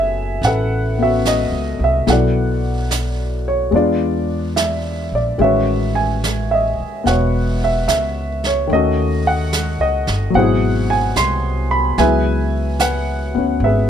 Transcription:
Already playing: F#1 F#3 B3 E4 G#4 A4 B4 E5 G#5
0.41 A1 F#5, brush sweep, snare
0.46 A4 B4
0.99 B3 C#4 E5
1.03 F#4
1.25 D#5, snare, hi-hat pedal
1.51 C#2
1.79 C2
1.84 E5
2.07 B1 F#3 B3 E4 A4 F#5, brush sweep, snare
2.12 A4 D5
2.91 snare, hi-hat pedal
3.48 C#5
3.71 E2 G#3 B3 D4, brush sweep
3.75 F4 G#4 D5
4.56 E5, snare, hi-hat pedal
5.12 A#1 D5
5.38 A1 D#3 G#3 C#4 E5, brush sweep
5.43 F#4 B4 C#5
5.95 G#5
6.24 snare, hi-hat pedal
6.51 D#5 E5
6.80 muted upright bass stroke
7.04 E1 B3 F#4 F#5, brush sweep, snare
7.09 B4 C#5
7.64 E5
7.88 C#2 E5, snare, hi-hat pedal
8.44 C#5, snare
8.67 D#2 D#3 A3
8.71 C#4 F#4 A4 D#5, brush sweep
9.27 F#5
9.53 snare, hi-hat pedal
9.79 C#2 D#5
10.07 G1, snare
10.30 G#1 B2 F#3, brush sweep
10.35 E4 G#4 C5 F#5
10.42 G#4
10.90 G#5
11.16 C2 C6, snare, hi-hat pedal
11.71 B5
11.98 C#2 F#3 B3 E4 G#4 B4 E5 G#5, brush sweep, snare
12.80 B4 F#5, snare, hi-hat pedal
13.35 D2 B3 C#4
13.60 G#1, brush sweep
13.64 G#4 B4 E5

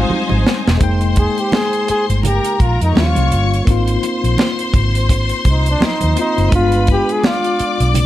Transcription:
Already playing: G3 G#3 C4 D#4 F4 C5 G#5
0.10 muted fingered electric bass stroke, high conga
0.29 G#1, high conga
0.47 snare
0.68 E1, snare
0.77 F1 G#3 A#3 C5 C6, kick, closed hi-hat
0.82 D#4 G5
1.01 closed hi-hat
1.16 G#4, kick, closed hi-hat, muted conga
1.38 G4, closed hi-hat
1.52 G#4, snare, high conga
1.73 closed hi-hat
1.88 G#4, muted fingered electric bass stroke, closed hi-hat
2.09 G1, closed hi-hat
2.23 G4 A#4 A#5, closed hi-hat, muted conga, low conga
2.45 closed hi-hat
2.60 A#1 F4, kick, closed hi-hat, muted conga
2.81 F2 D#4, closed hi-hat
2.94 D#2 G3 A#3 C#4 F4 C#5 C#6, snare, high conga
2.99 F4
3.15 C2, closed hi-hat, high conga
3.32 G1, closed hi-hat
3.53 closed hi-hat
3.65 G#1 A#3 C4 D#4 C5 C6, kick, closed hi-hat
3.71 F4
3.88 closed hi-hat
4.03 closed hi-hat, muted conga
4.24 A#1, closed hi-hat
4.38 snare, high conga
4.59 closed hi-hat
4.73 G#1, kick, closed hi-hat, low conga
4.95 closed hi-hat
5.09 kick, closed hi-hat, muted conga
5.29 closed hi-hat
5.45 C2, kick, closed hi-hat, muted conga
5.50 D#4
5.66 closed hi-hat
5.71 D4
5.80 muted fingered electric bass stroke, snare, high conga
5.85 D#4
6.01 D#2, closed hi-hat, high conga
6.16 A#3 C4 D#4 F4, closed hi-hat
6.20 D#4
6.38 F#1, closed hi-hat
6.49 G1 G#3 B3 B4 B5, kick, closed hi-hat
6.53 D4 F4
6.72 closed hi-hat
6.87 kick, closed hi-hat, muted conga
6.92 G4
7.09 G#4, closed hi-hat
7.23 F4 D5 D6, snare, high conga
7.44 closed hi-hat
7.59 muted fingered electric bass stroke, closed hi-hat
7.80 B1, closed hi-hat
7.94 closed hi-hat, muted conga, low conga

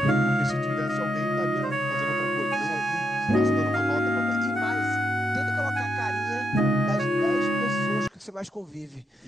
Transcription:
0.03 C3 C#3 G#3
0.08 D#4 F4 F5
0.49 D#5
0.88 D#5
1.63 C5
1.71 C#5
2.52 G#5
3.28 G#2 A#3 C#4
3.33 D#4 F#4 D#5
3.74 F5
4.48 F5
4.55 F#5
5.76 G#5
6.53 C3 C#3 G#3 D#5
6.58 D#4 F4
6.99 C#5

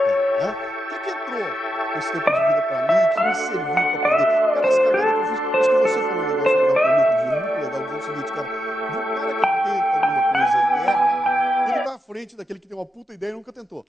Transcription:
Already playing: E4 G4 A4 C#5
2.27 E5
2.89 E5
3.15 A3 D4 F#4 C5 F#5
3.77 F#5
4.05 E5
4.52 D5
4.64 C5
4.94 A4
5.54 C5
5.85 A4
6.46 C5
6.74 A3 E4 G4 C#5 E5
7.36 D5
9.44 G5
10.03 G5
10.32 B3 E4 G#4 D5 G#5
10.76 F#5
10.88 G5
10.95 G#5
11.26 G5

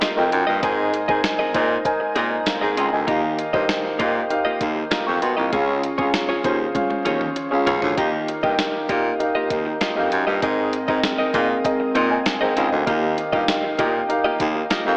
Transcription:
Already playing: D#3 F4 A#4 D#5 G5
0.01 A#3 F4 G4 D#5, snare, closed hi-hat
0.16 F2 F4 A#4 D#5 G5, muted clean electric guitar stroke
0.32 F#2, muted clean electric guitar stroke, closed hi-hat
0.47 G2 A#3 F4 G4 D#5
0.62 G#2 C4 D#4 G#4 A#4 C5 D#5 G#5, kick, closed hi-hat
0.93 muted clean electric guitar stroke, closed hi-hat
1.08 G#2 C4 D#4 G#4 A#4 C5 D#5 G#5, kick
1.24 muted clean electric guitar stroke, snare, closed hi-hat
1.39 C4 G#4 A#4 D#5
1.54 A#2 C4 D#4 G#4 A#4 C5 D#5, kick, closed hi-hat
1.70 muted clean electric guitar stroke
1.85 D#4 A#4 C5 G#5, muted clean electric guitar stroke, kick, closed hi-hat
2.00 muted clean electric guitar stroke
2.15 A#2 C4 G#4 A#4 D#5, closed hi-hat
2.31 muted clean electric guitar stroke
2.46 F5 A#5, muted clean electric guitar stroke, snare, closed hi-hat
2.61 G#2 C4 G#4 A#4 D#5
2.77 C#2 C4 G#4 A#4 D#5 G5 C6, closed hi-hat
2.92 D2 D#5 G#5, muted clean electric guitar stroke
3.07 D#2 D#3 A#3 D#4 F4 G4 A#4 D#5 F5, kick, closed hi-hat
3.23 muted clean electric guitar stroke
3.38 muted clean electric guitar stroke, closed hi-hat
3.53 G2 A#3 D#4 F4 G4 A#4 C5 D#5, kick
3.69 muted clean electric guitar stroke, snare, closed hi-hat
3.84 muted clean electric guitar stroke
3.99 A#2 A#3 D#4 F4 G4 A#4 D#5 F5, kick, closed hi-hat
4.15 muted clean electric guitar stroke
4.30 D#4 G4 A#4 F5, muted clean electric guitar stroke, closed hi-hat
4.45 A#3 F4 G4 D#5
4.60 D#2, muted clean electric guitar stroke, kick, closed hi-hat
4.76 muted clean electric guitar stroke
4.91 A#3 F4 G4 D#5 A#5, snare, closed hi-hat
5.06 F2 G5 C#6, muted clean electric guitar stroke
5.22 B2 G5 C6, muted clean electric guitar stroke, closed hi-hat
5.37 C2 A#3 F4 G4 D#5 F5 A#5
5.52 C#2 C#3 C#4 F4 G#4 C#5 F5, kick, closed hi-hat
5.83 muted clean electric guitar stroke, closed hi-hat
5.98 C#2 C#4 F4 G#4 C#5 F5, kick
6.14 snare, closed hi-hat
6.29 C#4 F4 G#4 C#5
6.44 D#2 C#4 F4 G#4 C5 C#5, kick, closed hi-hat
6.60 muted clean electric guitar stroke
6.74 C#4 F4 G#4 F5, muted clean electric guitar stroke, kick, closed hi-hat, high tom
6.90 muted clean electric guitar stroke, high tom
7.05 D#2 C#4 F4 G#4 C#5, closed hi-hat, mid tom
7.21 muted clean electric guitar stroke, mid tom
7.36 muted clean electric guitar stroke, closed hi-hat
7.51 C#2 C#4 F4 G#4 F5, muted clean electric guitar stroke
7.66 C#2 C#4 F4 G#4 C#5, closed hi-hat, floor tom
7.82 D2 C#4 F4 G#4 C#5, floor tom
7.97 D#2 D#3 A#3 D#4 F4 G4 A#4 D#5 F5, kick, closed hi-hat
8.13 muted clean electric guitar stroke
8.28 muted clean electric guitar stroke, closed hi-hat
8.43 G2 A#3 D#4 F4 G4 A#4 D#5 G5, kick
8.59 muted clean electric guitar stroke, snare, closed hi-hat
8.74 muted clean electric guitar stroke
8.89 A#2 A#3 D#4 F4 G4 A#4 D#5 F5, kick, closed hi-hat
9.04 muted clean electric guitar stroke
9.19 D#4 G4 A#4 F5, muted clean electric guitar stroke, closed hi-hat
9.35 A#3 F4 G4 D#5
9.50 D#2, muted clean electric guitar stroke, kick, closed hi-hat
9.66 muted clean electric guitar stroke
9.81 A#3 F4 G4 D#5, snare, closed hi-hat
9.96 F2 D#4 G4 A#4 F5, muted clean electric guitar stroke
10.12 F#2, muted clean electric guitar stroke, closed hi-hat
10.27 G2 A#3 F4 G4 D#5
10.42 G#2 C4 D#4 G#4 A#4 D#5, kick, closed hi-hat
10.73 muted clean electric guitar stroke, closed hi-hat
10.88 G#2 C4 D#4 G#4 A#4 D#5, kick
11.03 snare, closed hi-hat
11.18 C4 D#4 A#4 D#5
11.34 A#2 C4 D#4 G#4 A#4 D#5 F5, kick, closed hi-hat
11.49 muted clean electric guitar stroke
11.64 C4 G#4 A#4 D#5, muted clean electric guitar stroke, kick, closed hi-hat
11.80 muted clean electric guitar stroke
11.95 A#2 C4 D#4 A#4 D#5 G5 C6, closed hi-hat
12.10 D#5 G#5, muted clean electric guitar stroke
12.26 muted clean electric guitar stroke, snare, closed hi-hat
12.41 G#2 C4 D#4 A#4 C5 D#5 G5
12.56 C#2 C4 D#4 A#4 C5 D#5 F5, closed hi-hat
12.72 D2 A#4 D#5, muted clean electric guitar stroke
12.87 D#2 D#3 A#3 D#4 F4 G4 A#4 D#5 F5, kick, closed hi-hat
13.02 muted clean electric guitar stroke
13.17 muted clean electric guitar stroke, closed hi-hat
13.32 G2 A#3 D#4 F4 G4 A#4 D#5 F5, kick
13.48 snare, closed hi-hat
13.63 muted clean electric guitar stroke
13.78 A#2 A#3 D#4 F4 G4 A#4 D#5 G5, kick, closed hi-hat
13.94 muted clean electric guitar stroke
14.09 D#4 G4 A#4 F5, muted clean electric guitar stroke, closed hi-hat
14.24 A#3 F4 G4 D#5
14.40 D#2, muted clean electric guitar stroke, kick, closed hi-hat
14.55 muted clean electric guitar stroke
14.71 A#3 F4 G4 D#5, snare, closed hi-hat
14.86 F2 D#4 G4 A#4 F5, muted clean electric guitar stroke

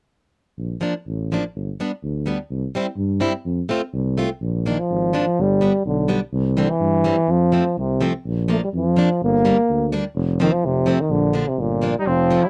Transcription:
0.58 A#1
0.81 F3 A#3 D4
1.07 A1
1.32 F3 A#3 D4
1.55 G1
1.80 G3 B3 D4
2.03 D2
2.26 G3 B3 D4
2.50 C2
2.75 G3 C4 E4
2.97 G2
3.20 G3 C4 E4
3.45 F2
3.69 A3 C4 F4
3.93 C2
4.18 A3 C4 F4
4.41 A#1
4.66 D#3 F3 A#3 D4
4.79 F3
4.90 G#1
5.13 F3 A#3 D4
5.38 G1 G3
5.61 G3 B3 D4
5.85 B1 D3
6.08 G3 B3 D4
6.33 C2
6.57 D3 E3 G3 C4
6.70 E3
6.80 G2
7.04 E3 G3 C4
7.28 F2 F3
7.52 F3 A3 C4
7.77 C2 C3
8.01 F3 A3 C4
8.26 A#1
8.48 F3 A3 A#3 D4
8.64 G3
8.73 F2 F3
8.97 F3 A#3 D4
9.22 G1 A#3
9.45 G3 A#3 D4
9.69 D2
9.92 G3 A#3 D4
10.15 F1
10.40 D#3 F3 A#3 C4
10.52 F3
10.63 F1 C3
10.86 F3 A3 C4
11.01 D#3
11.10 A#1 D3
11.33 F3 A#3 D4
11.48 C3
11.57 G1 A#2
11.82 F3 A#3 D4
11.99 G3 D#4
12.06 F1 F3 C4
12.31 F3 A3 C4
12.43 G3 E4

